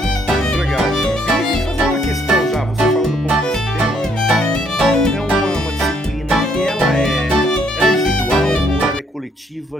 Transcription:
<<
  \new Staff \with { instrumentName = "Fiddle" } { \time 4/4 \key d \major \tempo 4 = 239 g''8 fis''8 e''8 ees''8 d''8 g'8 b'8 d''8 | cis''8 d''8 e''8 f''8 e''8 a'8 cis''8 fis''8~ | fis''2 r2 | r4. b'8 a'8 g'8 b'8 cis''8~ |
cis''8 g''8 fis''8 ees''8 e''8 d''8 cis''8 b'8 | a'8 d'8 g'8 a'2~ a'8 | r4 d''8 c''8 cis''8 a'8 b'8 cis''8 | d''8 fis'8 a'8 d''8 cis''8 d''8 e''8 fis''8 |
g''8 fis''8 e''8 ees''8 d''8 g'8 b'8 d''8 | }
  \new Staff \with { instrumentName = "Mandolin" } { \time 4/4 \key d \major r4 <b g' d'' g''>8 r4. <b g' d'' g''>8 r8 | r4 <a e' cis'' a''>8 r4. <a e' cis'' a''>8 r8 | r4 <a fis' d'' a''>8 r4. <a fis' d'' a''>8 r8 | r4 <a fis' d'' a''>8 r4. <a fis' d'' a''>8 r8 |
r4 <a e' cis'' a''>8 r4. <a e' cis'' a''>8 r8 | r4 <a g' d'' g''>8 r4. <a g' d'' g''>8 r8 | r4 <a e' cis'' a''>8 r4. <a e' cis'' a''>8 r8 | r4 <a fis' d'' a''>8 r4. <a fis' d'' a''>8 r8 |
r4 <b g' d'' g''>8 r4. <b g' d'' g''>8 r8 | }
  \new Staff \with { instrumentName = "Five-string banjo" } { \time 4/4 \key d \major r4 <g b d'>8 r4. <g b d'>8 r8 | r4 <a cis' e'>8 r4. <a cis' e'>8 r8 | r4 <a d'>8 r4. <a d'>8 r8 | r4 <a d'>8 r4. <a d'>8 r8 |
r4 <a cis' e'>8 r4. <a cis' e'>8 r8 | r4 <g d'>8 r4. <g d'>8 r8 | r4 <a cis' e'>8 r4. <a cis' e'>8 r8 | r4 <a d'>8 r4. <a d'>8 r8 |
r4 <g b d'>8 r4. <g b d'>8 r8 | }
  \new Staff \with { instrumentName = "Steel-string acoustic guitar" } { \time 4/4 \key d \major << { r4 <d g b g'>8 <b g'>8 r4 <d g b g'>4 | r4 <e a cis' e'>4 r2 | r4 <d a d' fis'>8 <d' fis'>8 r4 <d a d' fis'>8 <d' fis'>8 | r4 <d a d' fis'>4 r4 <d a d' fis'>4 |
r4 <e a cis' e'>4 r4 <e a cis' e'>8 <cis' e'>8 | r4 <d g d' g'>4 r4 <d g d' g'>4 | r4 <e a cis' e'>8 <cis' e'>8 r4 <e a cis' e'>4 | r4 <d a d' fis'>8 <d' fis'>8 r4 <d a d' fis'>8 <d' fis'>8 |
r4 <d g b g'>4 r2 | } \\ { g,2 d2 | a,2 b,4 cis4 | d2 a,2 | d2 a,2 |
a,2 e,2 | g,2 d2 | a,2 e,2 | d2 a,2 |
g,2 fis,4 g,4 | } >> }
  \new Staff \with { instrumentName = "Upright bass" } { \clef bass \time 4/4 \key d \major g,,4 d,4 cis,4 b,,4 | a,,2 e,,2 | d,2 a,,2 | d,2 a,,2 |
a,,2 b,,4 a,,4 | g,,2 d,2 | a,,2 b,,4 cis,4 | d,2 a,,2 |
g,,4 d,4 cis,4 b,,4 | }
>>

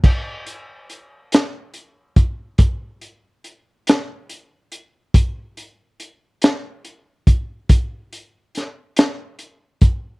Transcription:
\new DrumStaff \with { instrumentName = "Drums" } \drummode { \time 12/8 \tempo 4. = 47 <cymc bd>8 hh8 hh8 <hh sn>8 hh8 <hh bd>8 <hh bd>8 hh8 hh8 <hh sn>8 hh8 hh8 | <hh bd>8 hh8 hh8 <hh sn>8 hh8 <hh bd>8 <hh bd>8 hh8 <hh sn>8 <hh sn>8 hh8 <hh bd>8 | }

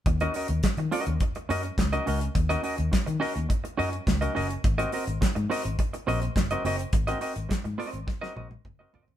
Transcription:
<<
  \new Staff \with { instrumentName = "Clean electric guitar" } { \time 4/4 \key ees \dorian \tempo 4 = 105 r16 <des' ges' bes' ees''>16 <des' ges' bes' ees''>16 r8. <des' ges' bes' ees''>16 r8. <des' ges' bes' ees''>16 r8 <des' ges' bes' ees''>16 <des' ges' bes' ees''>16 r16 | r16 <des' ges' bes' ees''>16 <des' ges' bes' ees''>16 r8. <des' ges' bes' ees''>16 r8. <des' ges' bes' ees''>16 r8 <des' ges' bes' ees''>16 <des' ges' bes' ees''>16 r16 | r16 <c' ges' bes' ees''>16 <c' ges' bes' ees''>16 r8. <c' ges' bes' ees''>16 r8. <c' ges' bes' ees''>16 r8 <c' ges' bes' ees''>16 <c' ges' bes' ees''>16 r16 | r16 <c' ges' bes' ees''>16 <c' ges' bes' ees''>16 r8. <c' ges' bes' ees''>16 r8 <c' ges' bes' ees''>16 <c' ges' bes' ees''>16 r8 <c' ges' bes' ees''>16 <c' ges' bes' ees''>16 r16 | }
  \new Staff \with { instrumentName = "Fingered electric bass" } { \clef bass \time 4/4 \key ees \dorian ees,8 r16 ees,16 r16 ees16 r16 ees,16 r8 ges,8 des,8 des,8 | ees,8 r16 ees,16 r16 ees16 r16 ees,16 r8 ges,8 des,8 ges,,8 | aes,,8 r16 aes,,16 r16 aes,16 r16 aes,,16 r8 bes,,8 ges,,8 ges,,8 | aes,,8 r16 aes,,16 r16 aes,16 r16 aes,,16 r8 bes,,8 ges,,8 ges,,8 | }
  \new DrumStaff \with { instrumentName = "Drums" } \drummode { \time 4/4 <hh bd>16 hh16 hho16 hh16 <hc hh bd sn>16 hh16 hho16 hh16 <hh bd>16 hh16 hho16 hh16 <hc hh bd sn>16 hh16 hho16 hh16 | <hh bd>16 hh16 hho16 hh16 <hc hh bd sn>16 hh16 hho16 hh16 <hh bd>16 hh16 hho16 hh16 <hc hh bd sn>16 hh16 hho16 hh16 | <hh bd>16 hh16 hho16 hh16 <hc hh bd sn>16 hh16 hho16 hh16 <hh bd>16 hh16 hho16 hh16 <hc hh bd sn>16 hh16 hho16 hh16 | <hh bd>16 hh16 hho16 hh16 <hc hh bd sn>16 hh16 hho16 hh16 <bd sn>16 sn16 tommh16 tommh16 <bd toml>8 tomfh16 tomfh16 | }
>>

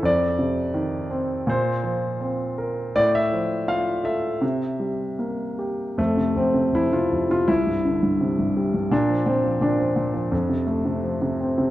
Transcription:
<<
  \new Staff \with { instrumentName = "Grand piano" } { \time 4/4 \key c \mixolydian \tempo 4 = 83 d''2 c''2 | d''16 e''8. f''8 e''4. r4 | \key f \major a8 c'8 e'16 f'8 f'16 e'2 | d'8 c'8 d'4. r4. | }
  \new Staff \with { instrumentName = "Grand piano" } { \clef bass \time 4/4 \key c \mixolydian f,8 c8 ees8 c'8 bes,8 f8 c'8 bes'8 | a,8 f8 f'8 a'8 c8 g8 bes8 g'8 | \key f \major f,16 c16 f,16 c16 f,16 c16 f,16 c16 c,16 g,16 d16 g,16 c16 g,16 g16 g,16 | bes,16 f16 bes,16 f16 bes,16 f16 bes,16 f16 f,16 c16 a16 c16 f16 c16 c'16 c16 | }
>>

